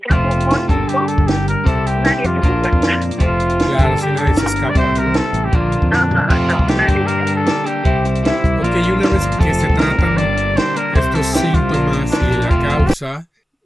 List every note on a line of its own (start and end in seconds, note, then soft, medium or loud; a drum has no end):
0.10 0.55 F1 medium
0.10 0.67 F2 medium
0.10 0.68 C3 medium
0.10 0.68 F3 medium
0.10 0.69 A3 medium
0.10 0.69 C4 medium
0.10 0.65 F4 medium
0.10 kick medium
0.10 closed hi-hat soft
0.31 closed hi-hat soft
0.41 closed hi-hat soft
0.51 snare medium
0.51 closed hi-hat soft
0.68 0.84 G1 medium
0.68 1.64 G2 medium
0.68 1.63 D3 medium
0.68 1.64 G3 medium
0.68 1.65 A#3 medium
0.68 1.65 D4 medium
0.68 0.90 A4 medium
0.68 kick medium
0.68 closed hi-hat soft
0.89 1.09 G4 medium
0.89 closed hi-hat medium
1.08 1.29 A4 medium
1.08 closed hi-hat soft
1.18 1.55 G1 medium
1.18 kick medium
1.27 1.46 G4 medium
1.27 snare medium
1.27 closed hi-hat soft
1.48 1.68 A#4 medium
1.48 closed hi-hat soft
1.64 2.10 C2 medium
1.64 2.41 C3 medium
1.64 2.42 G3 medium
1.64 2.42 C4 medium
1.64 2.43 E4 medium
1.64 1.88 A4 medium
1.64 kick medium
1.64 closed hi-hat medium
1.86 2.28 G4 medium
1.86 closed hi-hat medium
2.04 snare medium
2.04 closed hi-hat soft
2.24 2.39 F2 medium
2.24 3.02 F4 medium
2.24 closed hi-hat soft
2.42 2.66 A#1 medium
2.42 3.18 A#2 medium
2.42 3.19 F3 medium
2.42 3.20 A#3 medium
2.42 3.20 D4 medium
2.42 kick medium
2.42 closed hi-hat soft
2.63 closed hi-hat soft
2.73 3.09 F2 medium
2.73 kick medium
2.82 snare medium
2.82 closed hi-hat soft
3.01 closed hi-hat soft
3.11 closed hi-hat soft
3.18 3.65 F1 medium
3.18 3.76 F2 medium
3.18 3.77 C3 medium
3.18 3.77 F3 medium
3.18 3.78 A3 medium
3.18 3.78 C4 medium
3.18 kick medium
3.18 closed hi-hat medium
3.24 3.76 F4 medium
3.40 closed hi-hat soft
3.49 closed hi-hat soft
3.59 snare medium
3.59 closed hi-hat soft
3.77 3.94 G1 medium
3.77 4.73 G2 medium
3.77 4.73 D3 medium
3.77 4.74 G3 medium
3.77 4.75 A#3 medium
3.77 4.75 D4 medium
3.77 kick medium
3.77 closed hi-hat medium
3.82 3.98 A4 medium
3.98 4.20 G4 medium
3.98 closed hi-hat medium
4.17 4.40 A4 medium
4.17 closed hi-hat medium
4.27 4.64 G1 medium
4.27 kick medium
4.36 4.71 A#4 medium
4.36 snare medium
4.36 closed hi-hat medium
4.56 closed hi-hat soft
4.69 4.77 D5 medium
4.74 5.20 C2 medium
4.74 5.51 C3 medium
4.74 5.51 G3 medium
4.74 5.52 C4 medium
4.74 5.52 E4 medium
4.74 kick medium
4.74 closed hi-hat medium
4.79 5.00 C5 medium
4.95 5.18 A#4 medium
4.95 closed hi-hat medium
5.14 5.46 A4 medium
5.14 snare medium
5.14 closed hi-hat soft
5.33 5.48 A1 medium
5.33 closed hi-hat medium
5.45 5.57 G4 medium
5.51 5.75 A#1 medium
5.51 6.28 A#2 medium
5.51 6.29 D3 medium
5.51 6.29 F3 medium
5.51 6.30 A#3 medium
5.51 6.30 D4 medium
5.51 kick medium
5.51 closed hi-hat soft
5.55 5.90 F4 medium
5.72 closed hi-hat soft
5.82 6.19 F2 medium
5.82 kick medium
5.91 6.30 D4 medium
5.91 snare soft
6.11 floor tom medium
6.28 6.68 F2 medium
6.28 6.53 F2 medium
6.28 6.65 C3 medium
6.28 6.49 F3 medium
6.28 6.48 A3 medium
6.28 6.46 C4 medium
6.28 6.71 F4 medium
6.28 kick medium
6.28 crash medium
6.47 6.66 F3 soft
6.47 6.67 A3 soft
6.47 6.68 C4 medium
6.47 closed hi-hat soft
6.59 6.81 C2 medium
6.59 kick medium
6.66 6.86 C3 medium
6.66 6.86 F3 medium
6.66 6.87 A3 medium
6.66 6.86 C4 medium
6.66 7.08 G4 medium
6.66 snare medium
6.66 closed hi-hat medium
6.86 7.05 G2 medium
6.86 7.48 G2 medium
6.86 7.05 D3 medium
6.86 7.06 G3 medium
6.86 7.07 A#3 medium
6.86 7.07 D4 medium
6.86 kick medium
6.86 closed hi-hat soft
7.06 7.45 G2 medium
7.06 7.44 D3 medium
7.06 7.27 G3 medium
7.06 7.26 A#3 medium
7.06 7.24 D4 medium
7.06 7.35 A#4 medium
7.06 closed hi-hat medium
7.25 7.45 G3 soft
7.25 7.46 A#3 medium
7.25 7.47 D4 medium
7.25 closed hi-hat medium
7.35 7.67 A4 medium
7.45 7.83 D3 medium
7.45 7.66 G3 medium
7.45 7.64 A#3 medium
7.45 7.63 D4 medium
7.45 snare medium
7.45 closed hi-hat medium
7.64 7.83 G3 soft
7.64 7.84 A#3 medium
7.64 7.83 D4 medium
7.64 8.04 G4 medium
7.64 closed hi-hat medium
7.83 8.30 C2 medium
7.83 8.22 C3 medium
7.83 8.05 G3 medium
7.83 8.03 C4 medium
7.83 8.02 E4 medium
7.83 kick medium
7.83 closed hi-hat medium
8.03 8.23 G3 soft
8.03 8.24 C4 soft
8.03 8.25 E4 medium
8.03 closed hi-hat medium
8.15 closed hi-hat soft
8.23 8.61 C3 medium
8.23 8.61 G3 medium
8.23 8.62 C4 medium
8.23 8.65 E4 medium
8.23 8.62 E4 medium
8.23 snare medium
8.23 closed hi-hat medium
8.44 8.58 C2 medium
8.44 kick medium
8.44 closed hi-hat medium
8.61 8.99 A#1 medium
8.61 8.99 A#2 medium
8.61 8.82 F3 medium
8.61 8.80 A#3 medium
8.61 8.79 D4 medium
8.61 9.01 F4 medium
8.61 closed hi-hat soft
8.81 9.00 F3 soft
8.81 9.01 A#3 medium
8.81 9.02 D4 medium
8.81 closed hi-hat soft
9.00 9.38 A#2 medium
9.00 9.20 F3 medium
9.00 9.20 A#3 medium
9.00 9.18 D4 medium
9.00 9.41 F4 medium
9.00 snare medium
9.00 closed hi-hat medium
9.12 9.34 G1 medium
9.12 kick medium
9.19 9.38 F3 medium
9.19 9.39 A#3 medium
9.19 9.38 D4 medium
9.19 closed hi-hat soft
9.31 closed hi-hat medium
9.38 9.62 F1 medium
9.38 9.78 F2 medium
9.38 9.75 C3 medium
9.38 9.60 F3 medium
9.38 9.58 A3 medium
9.38 9.57 C4 medium
9.38 9.81 A4 medium
9.38 kick medium
9.38 closed hi-hat soft
9.58 9.77 F3 soft
9.58 9.77 A3 medium
9.58 9.78 C4 medium
9.58 closed hi-hat soft
9.69 9.91 C2 medium
9.69 kick medium
9.77 9.96 C3 medium
9.77 9.97 F3 medium
9.77 9.97 A3 medium
9.77 9.97 C4 medium
9.77 10.18 A#4 medium
9.77 snare medium
9.77 closed hi-hat medium
9.97 10.57 G1 medium
9.97 10.14 G2 medium
9.97 10.15 D3 medium
9.97 10.16 G3 medium
9.97 10.17 A#3 medium
9.97 10.17 D4 medium
9.97 kick medium
9.97 closed hi-hat soft
10.15 10.55 G2 medium
10.15 10.54 D3 medium
10.15 10.36 G3 medium
10.15 10.35 A#3 medium
10.15 10.34 D4 medium
10.15 10.58 D5 medium
10.15 closed hi-hat medium
10.35 10.55 G3 medium
10.35 10.55 A#3 medium
10.35 10.56 D4 medium
10.35 closed hi-hat medium
10.55 10.93 D3 medium
10.55 10.76 G3 medium
10.55 10.75 A#3 medium
10.55 10.73 D4 medium
10.55 10.78 C5 medium
10.55 snare medium
10.55 closed hi-hat medium
10.74 10.94 G3 soft
10.74 10.94 A#3 medium
10.74 10.93 D4 medium
10.74 10.95 A#4 medium
10.74 closed hi-hat medium
10.93 11.39 C2 medium
10.93 11.32 C3 medium
10.93 11.16 G3 medium
10.93 11.14 C4 medium
10.93 11.12 E4 medium
10.93 11.16 C5 medium
10.93 kick loud
10.93 closed hi-hat medium
11.14 11.33 G3 soft
11.14 11.34 C4 medium
11.14 11.35 E4 medium
11.14 11.35 A4 medium
11.14 closed hi-hat medium
11.24 closed hi-hat medium
11.33 11.71 C3 medium
11.33 11.72 G3 medium
11.33 11.72 C4 medium
11.33 11.73 E4 medium
11.33 11.56 G4 medium
11.33 snare medium
11.33 closed hi-hat medium
11.54 11.69 C2 medium
11.54 11.93 F4 medium
11.54 kick medium
11.54 closed hi-hat medium
11.71 12.10 A#1 medium
11.71 12.09 A#2 medium
11.71 11.93 F3 medium
11.71 11.92 A#3 medium
11.71 11.90 D4 medium
11.71 closed hi-hat soft
11.91 12.10 F3 soft
11.91 12.11 A#3 medium
11.91 12.12 D4 medium
11.91 closed hi-hat soft
12.10 12.48 A#2 medium
12.10 12.31 F3 medium
12.10 12.30 A#3 medium
12.10 12.50 D4 medium
12.10 12.28 D4 medium
12.10 snare medium
12.10 closed hi-hat soft
12.22 12.44 A#1 medium
12.22 kick medium
12.29 12.50 F3 soft
12.29 12.49 A#3 medium
12.29 12.48 D4 medium
12.29 closed hi-hat soft
12.42 closed hi-hat soft
12.48 12.73 F1 medium
12.48 12.89 F2 medium
12.48 12.88 C3 medium
12.48 12.71 F3 medium
12.48 12.89 F4 medium
12.48 kick medium
12.48 closed hi-hat soft
12.52 12.70 A3 medium
12.52 12.68 C4 medium
12.69 12.89 F3 soft
12.69 12.90 A3 soft
12.69 12.90 C4 medium
12.69 closed hi-hat soft
12.80 12.94 F#1 medium
12.80 kick medium
12.87 12.94 C3 medium
12.87 12.94 F3 medium
12.87 12.94 A3 medium
12.87 12.94 G4 medium
12.87 snare medium
12.87 closed hi-hat soft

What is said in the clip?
campo mórfico nadie se burla. Claro, si nadie se escapa, ¿no? Ajá, no, nadie escapa. Ok, y una vez que se tratan estos síntomas y la causa,